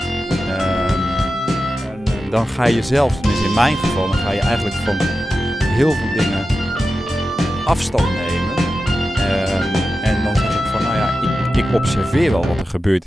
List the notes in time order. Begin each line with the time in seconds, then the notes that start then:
Already playing: G3 C4 C5
0.00 F1 F4 F5, closed hi-hat
0.29 F1 C4, snare, closed hi-hat
0.59 F1 F4 E5, closed hi-hat
0.89 C2 C3, kick, closed hi-hat
1.19 G3, kick, closed hi-hat
1.48 C2 C4, snare, closed hi-hat
1.77 G4, closed hi-hat
2.06 C2 A4, kick, closed hi-hat
2.36 C2 G4, closed hi-hat
2.65 C2 C4, snare, closed hi-hat
2.94 E2 G4, closed hi-hat
3.10 kick
3.24 F1 F3 C5, kick, crash
3.54 F1 C4, closed hi-hat
3.82 F1 F4, snare, closed hi-hat
4.13 F1 C4 F5, kick, closed hi-hat
4.42 F1 G3 F5, kick, closed hi-hat
4.71 F1 C4, closed hi-hat
4.86 G5
5.00 F1 C5, snare, closed hi-hat
5.31 F1 F4 G5, kick, closed hi-hat
5.60 F1 F3 A5, kick, closed hi-hat
5.90 F1 D4, closed hi-hat
6.19 F1 A4 F5, snare, closed hi-hat
6.49 F1 D4, kick, closed hi-hat
6.77 F1 A3 D5, kick, closed hi-hat
7.08 F1 D4 D5, closed hi-hat
7.38 F1 C5, snare, closed hi-hat
7.68 F1 A4, kick, closed hi-hat
7.98 F1 F3 C5, kick, closed hi-hat
8.28 F1 C4, closed hi-hat
8.57 F1 F4, snare, closed hi-hat
8.86 F1 C4 F5, kick, closed hi-hat
9.16 F1 G3 F5, kick, closed hi-hat
9.46 F1 C4, closed hi-hat
9.61 G5, snare
9.74 F1 C5, snare, closed hi-hat
10.06 D2 F4, kick, closed hi-hat
10.35 C2 C3 E5, kick, snare
10.50 snare
10.65 C2 C4
10.80 snare
10.94 C2 G4, high tom
11.24 C2 C4, high tom
11.39 mid tom
11.54 C2 G3, kick
11.69 mid tom
11.84 C2 C4, mid tom
12.13 C2 A4, mid tom
12.29 floor tom
12.43 C2 G4, floor tom